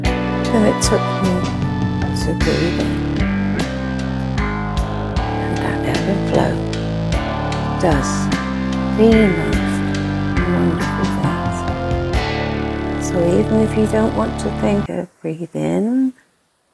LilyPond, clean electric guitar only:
\new Staff \with { instrumentName = "Clean electric guitar" } { \clef bass \time 6/8 \key b \dorian \tempo 4. = 51 <b, fis b d' fis' b'>2. | <d, a, d>4 <g, d g>8 <c g c'>4 <gis, dis gis>8~ | <gis, dis gis>8 <d, a, d>4 <a, e a>4. | <d, a, d>4 <g, d g>8 <c g c'>4 <gis, ees gis>8 |
<g, d g>4 <f, c f>8 <g, d g>8 <f, c f>4 | <d, a, d a fis'>2. | }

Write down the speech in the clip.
than it took me to breathe in. And that ebb and flow does the most wonderful things. So even if you don't want to think of breathe in